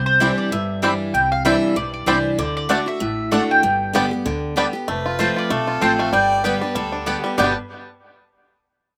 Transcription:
Already playing: C2 C3
0.06 C5
0.20 E3 G3 C4 D4 E4 D5 G5
0.38 D5
0.51 G1 G2 E5
0.82 E3 G3 C4 D4 E4 D5 G5
1.14 C2 C3 G5
1.32 F5
1.45 E3 G3 C4 D4 E4 D5 E5 G5
1.76 B1 G2 D5
1.94 D5
2.06 C2 E3 G3 C4 D4 E4 C5 D5 G5
2.38 D2 D3 D5
2.57 D5
2.69 D3 A3 D4 F#4 D5 F#5
2.86 D4 F#4 E5
3.00 A1 A2
3.31 D3 A3 D4 F#4 D5 F#5
3.51 G5
3.63 G1 G2
3.93 D3 G3 B3 D4 G4 D5 G5
4.11 B3 G4
4.26 D2 D3
4.56 D3 G3 B3 D4 G4 D5 G5
4.73 B3 G4
4.88 F1 F2 A3 B4
5.06 F4
5.19 F3 A3 C4 F4 C5 A5
5.36 F4 D5
5.50 B1 C3 A3 A4
5.67 F4
5.81 A1 F3 A3 C4 F4 C5 G5 A5
5.99 A3 F5
6.12 G1 G2 G3 D5 G5
6.44 D3 G3 B3 G4 B4 D5 G5
6.61 B3 D4 G4
6.75 D2 D3 G3 A4
6.92 D4
7.01 A4
7.06 D3 G3 B3 G4 D5 G5
7.24 G3 B3 G4
7.38 G1 G2 B2 D3 G3 B3 G4 B4 D5 G5
7.42 D4 G4

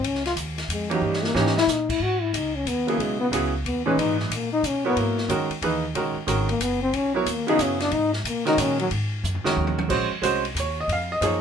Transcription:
0.03 C#2 C#4, ride
0.15 snare
0.25 F4, snare, ride
0.36 D#2, hi-hat pedal, ride
0.58 snare, ride
0.68 F2 G#3, hi-hat pedal, ride
0.90 E3 F#3 A#3 C#4 D#4 G4, ride
1.01 G2 G3
1.13 snare
1.24 A#3, snare
1.35 G#2 E3 A#3 C#4 D#4 G4, snare
1.46 snare
1.57 E4, snare
1.67 A#2 D#4, snare, hi-hat pedal
1.89 E4, kick, crash
1.99 G#2 F#4
2.22 E4
2.33 C#2 D#4, hi-hat pedal, ride
2.55 C#4
2.65 D#2 B3, hi-hat pedal, ride
2.87 C#3 F#3 A#3 B3 E4 G#4, ride
2.98 B1 G#3, ride
3.20 B3
3.31 C#2 C#3 F#3 B3 E4 G#4, hi-hat pedal, ride
3.64 D#2 B3, ride
3.86 A#2 E3 C#4 D#4 G#4 B4
3.97 G#2 D#4, ride
4.20 F#3, snare
4.30 A#2 A#3, hi-hat pedal, ride
4.53 D#4
4.63 B2 C#4, hi-hat pedal, ride
4.85 F#3 B3 E4 A#4 C#5
4.96 G#2 A#3, ride
5.18 snare
5.28 F#2 D#3 G#3 C#4 F#4 A#4, hi-hat pedal, ride
5.50 muted upright bass stroke, ride
5.61 D#2 E3 A#3 D#4 G#4 B4, ride
5.94 B1 D#3 G#3 C#4 F#4 A#4, ride
6.16 muted upright bass stroke
6.27 G#1 D#3 G#3 C#4 F#4 A#4, hi-hat pedal, ride
6.49 A#3, ride
6.59 F#1 B3, hi-hat pedal, ride
6.82 C4
6.93 B1 C#4, ride
7.14 F#3 B3 E4 A#4 C#5
7.26 D#2 A#3, hi-hat pedal, ride
7.47 C#3 F#3 B3 D#4 E4 G#4, ride
7.58 F#2 C#4, hi-hat pedal, ride
7.80 D4, snare, ride
7.91 G#2 D#4, ride
8.13 F#3, snare
8.24 B2 A#3, hi-hat pedal, ride
8.45 D#3 G#3 C#4 D#4 F#4 A#4, snare, ride
8.57 A#2 C#4, hi-hat pedal, ride
8.79 F#3, ride
8.91 G#2, ride
9.23 F#2, floor tom, hi-hat pedal
9.35 floor tom
9.44 D#3 G#3 C#4 F#4 A#4, muted upright bass stroke, snare
9.56 D#2, high tom
9.67 high tom
9.79 high tom
9.89 A#1 G#3 C#4 F#4 C5, kick, crash
10.11 muted upright bass stroke
10.22 C2 G#3 C#4 F#4 C5, hi-hat pedal, ride
10.45 ride
10.55 D#2, hi-hat pedal, ride
10.60 C#5
10.80 D#5
10.88 F2, ride
10.93 F5
11.12 D#5
11.21 F#2 F3 A#3 D#4 G#4, hi-hat pedal, ride
11.26 C#5

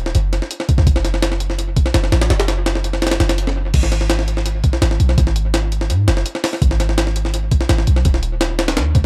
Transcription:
Already playing: D#1
0.06 snare
0.15 F#1, closed hi-hat
0.33 snare, closed hi-hat
0.42 snare
0.51 closed hi-hat
0.60 snare
0.69 kick, closed hi-hat
0.78 C#2, snare
0.87 F#1, kick, closed hi-hat
0.96 snare
1.05 snare, closed hi-hat
1.14 snare
1.22 snare, closed hi-hat
1.32 snare
1.40 closed hi-hat
1.50 snare
1.59 closed hi-hat
1.76 kick, closed hi-hat
1.86 snare
1.94 F#1, snare, closed hi-hat
2.04 snare
2.12 A1, snare, closed hi-hat
2.21 snare, closed hi-hat
2.30 F#1, snare, closed hi-hat
2.40 snare, closed hi-hat
2.48 snare, closed hi-hat
2.66 snare, closed hi-hat
2.75 snare
2.84 closed hi-hat
2.93 snare
3.02 snare, closed hi-hat
3.07 snare, closed hi-hat
3.11 snare, closed hi-hat
3.20 F#1, snare, closed hi-hat
3.29 snare, closed hi-hat
3.38 closed hi-hat
3.47 snare
3.74 G#1, kick, closed hi-hat, crash
3.83 snare
3.92 snare, closed hi-hat
4.01 snare
4.10 snare, closed hi-hat
4.19 snare
4.28 closed hi-hat
4.37 snare
4.46 closed hi-hat
4.64 kick, closed hi-hat
4.73 snare
4.82 G#1, snare, closed hi-hat
4.91 snare
5.00 B1, closed hi-hat
5.09 snare
5.18 G#1, kick, closed hi-hat
5.27 snare
5.36 closed hi-hat
5.54 snare, closed hi-hat
5.72 closed hi-hat
5.81 snare
5.90 G#2, closed hi-hat
6.08 F#1, snare, closed hi-hat
6.17 snare
6.26 closed hi-hat
6.35 snare
6.44 snare, open hi-hat
6.53 snare
6.62 G#1, kick, closed hi-hat
6.71 snare
6.80 snare, closed hi-hat
6.89 snare
6.98 snare, closed hi-hat
7.07 snare
7.16 closed hi-hat
7.25 snare
7.34 closed hi-hat
7.51 kick, closed hi-hat
7.61 snare
7.69 G#1, snare, closed hi-hat
7.78 snare
7.87 B1, closed hi-hat
7.96 snare
8.05 D#1, kick, closed hi-hat
8.14 snare
8.23 closed hi-hat
8.41 snare, closed hi-hat
8.59 snare, closed hi-hat
8.68 snare, closed hi-hat
8.77 D#2, snare, closed hi-hat
8.95 C#2, kick, closed hi-hat

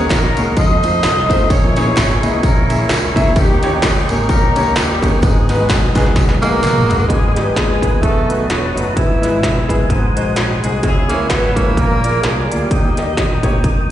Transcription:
Already playing: D#3 A#4 D#5 F#5 C#6
0.01 A#3 C#4 D#4 F#4 C#5
0.10 A#1 A#3 C#4 F#4 A#4, kick, snare, clap, ride, tambourine
0.37 C#2 A#3 C#4 D#4 F#4 G#4, ride, tambourine
0.56 F2 D#4 A4 C5 D#5 F5 C6, kick, ride, tambourine
0.83 A3 C4 D#4 F4 C5, ride, tambourine
1.03 C2, snare, clap, ride, tambourine
1.30 G1 A3 C4 D#4 F4 C5, kick, ride, tambourine
1.50 A#1 C#4 E4 G#4 A#4 C#5 E5 G#5 C#6, kick, ride, tambourine
1.76 A#3 C#4 E4 G#4 C#5, snare, ride, tambourine
1.86 A#3 C#4 E4 G#4 C#5
1.97 G#1, kick, snare, clap, ride, tambourine
2.23 C#2 A#3 B3 C#4 E4 G#4 B4 D#5, ride, tambourine
2.43 A#1 A#3 C#4 E4 A#4, kick, ride, tambourine
2.70 A#3 C#4 E4 G#4 E5, ride, tambourine
2.89 C#2, snare, clap, ride, tambourine
3.16 C#2 A#3 C#4 E4 G#4 E5, kick, ride, tambourine
3.36 D#2 D#3 G3 A#3 C#4 G4 A#4 D#5 G5, kick, ride, tambourine
3.63 A#3 C#4 D#4 G4 C#5, snare, ride, tambourine
3.73 A#3 C#4 D#4 G4 A#4
3.82 C#2 G#3 C#4 G#4, kick, snare, clap, ride, tambourine
4.09 G#1 A#3 C#4 D#4 G4 A#4, ride, tambourine
4.29 A#1 A#3 C#4 G4 A#4, kick, ride, tambourine
4.55 C#2 A#3 C#4 D#4 G4 C#5, ride, tambourine
4.75 D#2 G3 G4, snare, clap, ride, tambourine
5.02 G1 G#3 A#3 B3 C#4 D#4 G4 G#4 A#4, kick, ride, tambourine
5.22 G#1 G#2 G#4 F#5, kick, ride, tambourine
5.49 G#3 B3 D#4 F#4 B4, snare, ride, tambourine
5.60 G#3 B3 D#4 F#4 B4
5.70 B1, kick, snare, clap, ride, tambourine
5.96 C#2 G#3 B3 D#4 F#4 G#4, kick, clap, ride, tambourine
6.06 snare
6.16 B1, kick, snare, ride, tambourine
6.29 snare
6.42 G#3 A#3 B3 D#4 F#4 G#4, high tom, ride, tambourine
6.46 A#3 A#4
6.53 high tom
6.63 A#1, clap, mid tom, ride, tambourine
6.77 mid tom
6.89 G#1 G#3 B3 D#4 F#4 B4, floor tom, ride, tambourine
7.00 floor tom
7.08 G#1 G#2 G#3 B3 D#4 B4 D#5 G#5 D#6, kick, closed hi-hat
7.13 G#3 G#4
7.34 G3 G#3 B3 D#4 G4 B4, snare, closed hi-hat
7.54 D#2 G#3 B3 D#4 G#4, kick, snare, closed hi-hat
7.82 G#3 B3 D#4 B4, kick, closed hi-hat
8.01 B1 B2 A3 D#4 F#4 A4 F#5 A5, kick, closed hi-hat
8.29 G#3 A3 D#4 F#4 G#4 B4, closed hi-hat
8.48 E1 F#3 A3 D#4 F#4, snare, closed hi-hat
8.73 F#1 F#3 A3 D#4 F#4 B4, closed hi-hat
8.94 G#1 G#2 E3 G#3 B3 E4 E5 G#5 E6, kick, closed hi-hat
9.22 G#3 B3 E4 B4, snare, closed hi-hat
9.43 B1, kick, snare, closed hi-hat
9.68 G#3 B3 E4 G#4, kick, closed hi-hat
9.89 G#1 G#2 C5 F#5 D#6, kick, closed hi-hat
10.16 A#1 G#3 D#4 F#4 C5, closed hi-hat
10.36 A#1, snare, closed hi-hat
10.64 C2 G#3 D#4 F#4 G#4, closed hi-hat
10.83 C#2 C#3 G#3 C#4 E4 G#4 C#5 E5 E6, kick, closed hi-hat
11.09 G#3 A#3 C#4 E4 C#5, snare, closed hi-hat
11.29 G#1 B3 E4 G#4 B4, kick, snare, closed hi-hat
11.56 G#3 A#3 C#4 E4 C#5, kick, closed hi-hat
11.77 A#1 A#2 A#3 D4 F4 A#4 F5 D6, kick, closed hi-hat
12.04 A#3 F4 G#4 D5, closed hi-hat
12.22 C2 G#3 G#4, snare, closed hi-hat
12.42 F#3
12.49 D2 G3 A#3 D#4 F4 G4 G#4 D5, closed hi-hat
12.71 D#2 D#3 D#5 G5 D#6, kick, closed hi-hat
12.97 A#3 D#4 G4 D#5, snare, closed hi-hat
13.17 A#1, kick, snare, closed hi-hat
13.43 A#3 D#4 G4 C#5, kick, closed hi-hat
13.64 C#2, kick, closed hi-hat

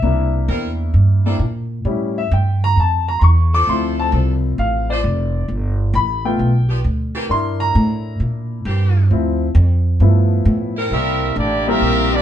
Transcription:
Already playing: E5
0.02 C2 A#3 D4 E4
0.48 E2 G3 C4 E4 A#4
0.94 G2
1.25 G3 A#3 C4 D4 E4 A4
1.39 A#2
1.85 A2 G3 C#4 E4
2.18 E5
2.31 G2 G5
2.64 A#5
2.76 F2 A5
3.08 A#5
3.19 E2 C6
3.24 C#6
3.52 F3 C4 D4 A4 D6
3.67 D2 F3 C4 E4 C6
3.99 A5
4.12 C2 F3 C4 D4 A4
4.58 A1 F5
4.90 F3 C4 D4 C5 D5
5.04 F1
5.48 G1
5.94 A1 B5
6.25 A3 B3 F4 G5
6.39 B1
6.69 F3 B3 D4 G4
6.84 D2
7.14 E3 A#3 C4 G4
7.29 G2 D4 E4 A#4 C6
7.60 A#5
7.75 A2
8.20 A#2
8.65 G2 E3 A#3 C4 G4
9.11 D2 F3 C4 E4
9.55 F2
10.00 G2 F3 A3 B3 E4
10.45 A2
10.76 G3 C4 E4 A#4
10.90 C2 G3 A#3 C4 E4 G4 A#4 E5
11.36 A1 A#3 D4 E4 G4 D5
11.67 G3 A#3 C4 E4 G4 A#4 E5
11.81 A#1
12.13 A#3 D4 E4 G4 D5

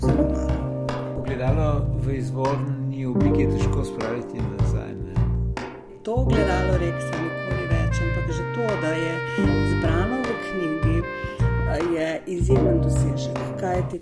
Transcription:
Already playing: A#4
0.03 C3
0.08 C2 A#3, cajon bass
0.13 D4
0.18 D#4 D5
0.49 cajon bass
0.89 cajon slap
1.27 cajon bass
1.47 A1, cajon bass
1.65 cajon slap
2.04 cajon slap
2.45 cajon slap
2.83 cajon slap
3.15 G3
3.20 G1 D4, cajon bass
3.26 F4
3.31 A#4
3.61 G1, cajon bass
4.01 cajon slap
4.39 cajon bass
4.59 A1, cajon bass
4.78 cajon slap
5.00 muted fingered electric bass stroke
5.16 A#1, cajon bass
5.57 cajon slap
5.80 cajon slap
5.95 cajon slap
6.17 B1
6.26 C3
6.31 C2 A#3 A#4, cajon bass
6.37 D#4
6.42 D5
6.73 D5, cajon bass
7.13 cajon slap
7.51 cajon bass
7.71 A1, cajon bass
7.89 C5, cajon slap
8.28 A#4, cajon slap
8.69 cajon slap
9.06 cajon slap
9.38 G3
9.43 G1 D4 A#4, cajon bass
9.48 F4
9.53 A#4
9.84 G1 D5, cajon bass
10.24 cajon slap
10.63 cajon slap
10.83 A1, cajon bass
11.01 C5, cajon slap
11.24 muted fingered electric bass stroke
11.40 A#1 A#4, cajon bass
11.80 cajon slap
12.18 cajon slap
12.41 B1
12.50 C3
12.55 C2 A#3, cajon bass
12.60 D#4
12.66 D5
12.96 cajon bass
13.36 cajon slap
13.74 cajon bass

